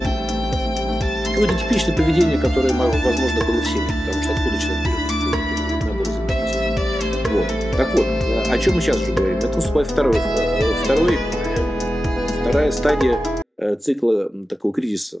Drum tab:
HH |x-x-x-x-x-xxx-xx|x-x-x-x-x-xxx-xx|x-x-x-x-x-xxx-xx|x-x-x-x-x-xxx-xx|
SD |------------r---|------------r---|------------r---|------------r---|
BD |o---o---o---o---|o---o---o---o---|o---o---o---o---|o---o---o---o---|

HH |x-x-x-x-x-xxx-xx|x-x-x-x-x-xxx-xx|x-x-x-x-x-xxx-xx|
SD |------------r---|------------r---|------------r---|
BD |o---o---o---o---|o---o---o---o---|o---o---o---o---|